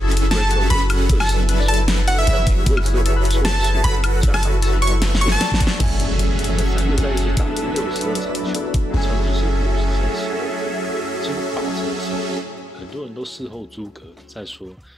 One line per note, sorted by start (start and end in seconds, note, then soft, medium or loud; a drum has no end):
0.00 0.68 F#1 loud
0.00 0.68 F#3 medium
0.00 0.68 C#4 medium
0.00 0.22 E4 loud
0.00 0.50 F#4 medium
0.00 0.68 G#4 medium
0.00 0.68 A4 medium
0.00 0.11 A4 loud
0.00 1.38 B4 loud
0.00 0.68 E5 loud
0.11 0.37 A4 medium
0.11 closed hi-hat soft
0.17 closed hi-hat medium
0.22 0.89 E4 medium
0.31 1.35 G#4 medium
0.31 0.68 A5 medium
0.31 snare loud
0.31 closed hi-hat medium
0.51 2.94 F#4 medium
0.51 closed hi-hat medium
0.70 1.08 F#1 loud
0.70 1.07 F#3 medium
0.70 1.07 C#4 medium
0.70 1.07 G#4 medium
0.70 1.07 A4 medium
0.70 1.07 F#5 loud
0.70 0.80 B5 medium
0.70 closed hi-hat medium
0.90 1.09 E4 medium
0.90 closed hi-hat medium
0.90 high woodblock medium
1.09 2.25 F#1 medium
1.09 2.25 F#3 medium
1.09 2.25 D4 medium
1.09 1.79 E4 loud
1.09 2.25 A4 medium
1.09 2.25 B4 medium
1.09 kick loud
1.09 closed hi-hat medium
1.20 1.29 A5 medium
1.20 snare soft
1.20 high woodblock medium
1.29 2.07 A4 medium
1.29 closed hi-hat medium
1.49 1.88 B4 loud
1.49 closed hi-hat medium
1.59 1.68 D5 loud
1.68 3.53 D5 medium
1.68 1.79 A5 medium
1.68 closed hi-hat medium
1.74 closed hi-hat medium
1.79 2.46 E4 medium
1.88 3.16 B4 medium
1.88 snare loud
1.88 closed hi-hat medium
2.08 2.92 A4 medium
2.08 2.16 F#5 medium
2.08 closed hi-hat medium
2.18 2.47 E5 loud
2.27 2.65 F#1 loud
2.27 2.64 F#3 medium
2.27 2.64 F#4 medium
2.27 2.64 G#4 medium
2.27 2.64 B4 medium
2.27 2.64 C#5 medium
2.27 2.64 E5 medium
2.27 closed hi-hat medium
2.47 2.66 E4 medium
2.47 kick loud
2.47 closed hi-hat medium
2.66 3.82 F#1 loud
2.66 3.82 F#3 medium
2.66 3.35 E4 loud
2.66 3.82 F#4 medium
2.66 3.82 G#4 medium
2.66 3.82 B4 medium
2.66 3.82 C#5 medium
2.66 3.82 E5 medium
2.66 kick loud
2.66 closed hi-hat medium
2.77 high woodblock medium
2.86 3.12 G#4 medium
2.86 closed hi-hat medium
3.06 3.44 A4 loud
3.06 closed hi-hat medium
3.16 3.25 B4 loud
3.25 4.73 B4 medium
3.25 closed hi-hat soft
3.31 closed hi-hat medium
3.36 4.03 E4 medium
3.45 3.82 A5 loud
3.45 snare loud
3.45 closed hi-hat medium
3.64 4.68 G#4 medium
3.64 closed hi-hat medium
3.84 4.21 F#1 loud
3.84 4.21 F#3 medium
3.84 4.21 F#4 medium
3.84 4.21 A4 medium
3.84 4.21 F#5 loud
3.84 3.94 B5 medium
3.84 closed hi-hat medium
4.04 4.23 E4 medium
4.04 closed hi-hat medium
4.04 high woodblock medium
4.23 5.37 F#1 loud
4.23 5.39 F#3 medium
4.23 4.92 E4 loud
4.23 5.39 F#4 medium
4.23 5.39 A4 medium
4.23 5.39 E5 loud
4.23 kick loud
4.23 closed hi-hat medium
4.34 4.42 A5 medium
4.34 snare soft
4.34 high woodblock medium
4.43 5.32 F#4 medium
4.43 closed hi-hat medium
4.62 5.01 A4 loud
4.62 closed hi-hat medium
4.73 4.82 B4 loud
4.82 5.21 B4 medium
4.82 4.92 C#6 medium
4.82 closed hi-hat medium
4.87 closed hi-hat medium
4.93 7.54 E4 medium
5.02 7.21 A4 medium
5.02 snare medium
5.02 closed hi-hat medium
5.15 snare medium
5.21 7.26 B4 medium
5.21 5.30 C#6 medium
5.21 closed hi-hat medium
5.28 snare medium
5.32 5.60 F#4 medium
5.32 5.60 A5 loud
5.41 7.26 D5 loud
5.41 snare loud
5.41 closed hi-hat medium
5.52 kick medium
5.52 snare loud
5.60 8.04 F#4 loud
5.60 kick loud
5.60 closed hi-hat medium
5.67 snare loud
5.78 6.96 F#1 medium
5.78 6.85 F#3 medium
5.78 6.96 F#3 medium
5.78 6.86 A3 medium
5.78 8.91 A3 medium
5.78 6.86 C#4 medium
5.78 6.96 C#4 medium
5.78 6.87 E4 medium
5.78 6.96 G#4 medium
5.78 6.96 A4 medium
5.78 6.96 E5 medium
5.78 7.35 F#5 medium
5.78 7.35 G#5 medium
5.78 6.87 G#5 loud
5.78 8.91 E6 medium
5.78 kick loud
5.78 closed hi-hat medium
5.78 crash medium
5.78 impact medium
6.00 closed hi-hat medium
6.19 closed hi-hat medium
6.39 closed hi-hat soft
6.44 closed hi-hat medium
6.59 closed hi-hat medium
6.78 closed hi-hat medium
6.88 6.95 F#3 medium
6.88 6.95 A3 medium
6.88 6.96 C#4 medium
6.88 6.96 E4 medium
6.88 6.96 A4 medium
6.97 7.35 F#1 loud
6.97 7.34 F#3 medium
6.97 7.35 F#3 medium
6.97 7.35 A3 medium
6.97 7.35 C#4 medium
6.97 7.35 E4 medium
6.97 7.35 G#4 medium
6.97 7.35 A4 medium
6.97 7.35 F#5 loud
6.97 7.35 G#5 medium
6.97 closed hi-hat medium
7.17 closed hi-hat medium
7.35 8.42 F#3 medium
7.35 8.52 F#3 medium
7.35 8.92 F#3 medium
7.35 8.43 B3 medium
7.35 8.52 D4 medium
7.35 8.43 D4 medium
7.35 8.44 E4 medium
7.35 8.52 A4 medium
7.35 8.52 B4 medium
7.35 8.92 D5 medium
7.35 8.52 E5 medium
7.35 8.92 B5 medium
7.35 kick loud
7.35 closed hi-hat medium
7.39 8.44 A4 loud
7.57 closed hi-hat medium
7.76 closed hi-hat medium
7.96 closed hi-hat medium
8.01 closed hi-hat medium
8.15 closed hi-hat medium
8.35 closed hi-hat medium
8.45 8.52 F#3 medium
8.45 8.52 B3 medium
8.45 8.52 D4 medium
8.45 8.53 E4 medium
8.45 8.53 B4 medium
8.54 8.89 F#3 medium
8.54 8.92 F#3 medium
8.54 8.91 B3 medium
8.54 8.92 D4 medium
8.54 8.92 E4 medium
8.54 8.92 A4 medium
8.54 8.92 B4 medium
8.54 8.92 D5 medium
8.54 closed hi-hat medium
8.74 kick loud
8.74 closed hi-hat medium
8.91 10.07 F#1 loud
8.91 12.35 F#3 medium
8.91 12.38 F#3 medium
8.91 12.36 A3 medium
8.91 12.38 A3 medium
8.91 12.38 C#4 medium
8.91 12.38 E4 medium
8.91 12.38 G#4 medium
8.91 12.38 A4 medium
8.91 12.38 E5 medium
8.91 12.38 G#5 medium
8.95 12.39 E4 medium
8.95 12.41 G#5 medium